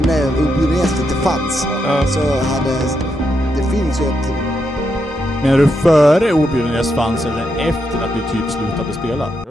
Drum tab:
SD |----o-------o---|----------------|----------------|
T1 |-------------o--|----------------|----------------|
T2 |--------------o-|----------------|----------------|
FT |o--o--o----o---o|----------------|----------------|
BD |o---------o-----|----------------|----------------|